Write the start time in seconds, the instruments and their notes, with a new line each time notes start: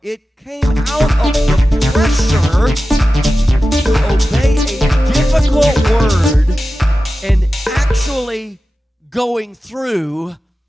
0.62 sub bass D2, acid bass D3, synth stab A3 D4 A4, kick, shekere
0.76 acid bass D3, shekere
0.86 open hi-hat, shekere
1.00 sub bass D1, acid bass C3, synth stab A3 D4 A4, shekere
1.10 kick, clap, shekere
1.24 acid bass D4, shekere
1.34 sub bass D1, synth stab A3 D4 D5, open hi-hat, shekere
1.47 acid bass D3, shekere
1.58 acid bass D3, kick, shekere
1.71 synth stab A3 D4 A4, shekere
1.81 sub bass A1, acid bass C3, open hi-hat, shekere
1.95 sub bass D2, synth stab A3 D4 A4, cross-stick, shekere
2.05 acid bass D4, kick, clap, shekere
2.19 synth stab A3 D4 A4, kick, cross-stick, shekere
2.29 sub bass F2, acid bass D3, open hi-hat, shekere
2.42 acid bass D3, shekere
2.53 sub bass D2, synth stab A3 D4 A4, kick, shekere
2.67 acid bass C3, shekere
2.76 open hi-hat, shekere
2.90 sub bass D1, synth stab A3 D4 A4, acid bass D4, shekere
3.00 kick, clap, shekere
3.14 acid bass D3, shekere
3.24 sub bass D1, acid bass D3, synth stab A3 D4 D5, open hi-hat, shekere
3.38 shekere
3.48 acid bass C3, kick, shekere
3.62 synth stab A3 D4 A4, shekere
3.72 sub bass D2, acid bass D4, open hi-hat, shekere
3.85 sub bass A1, synth stab A3 D4 A4, cross-stick, shekere
3.96 acid bass D3, kick, clap, shekere
4.09 acid bass D3, synth stab A3 D4 A4, kick, cross-stick, shekere
4.20 open hi-hat, shekere
4.33 sub bass D2, acid bass C3, shekere
4.43 sub bass D2, synth stab A3 D4 A4, analog synth pad C4 C5, kick, shekere
4.57 acid bass D4, shekere
4.67 open hi-hat, shekere
4.81 sub bass D1, acid bass D3, synth stab A3 D4 A4, shekere
4.91 acid bass D3, kick, clap, shekere
5.05 shekere
5.14 sub bass D1, acid bass C3, synth stab A3 D4 D5, open hi-hat, shekere
5.29 shekere
5.38 acid bass D4, kick, shekere
5.52 synth stab A3 D4 A4, shekere
5.62 sub bass A1, acid bass D3, open hi-hat, shekere
5.76 sub bass D2, acid bass D3, synth stab A3 D4 A4, cross-stick, shekere
5.86 kick, clap, shekere
6.00 acid bass C3, synth stab A3 D4 A4, kick, cross-stick, shekere
6.10 sub bass F2, open hi-hat, shekere
6.24 acid bass D4, shekere
6.34 kick
6.58 open hi-hat
6.81 kick, clap
7.05 open hi-hat
7.29 kick
7.53 open hi-hat
7.67 cross-stick
7.77 kick, clap
7.90 kick, cross-stick
8.01 open hi-hat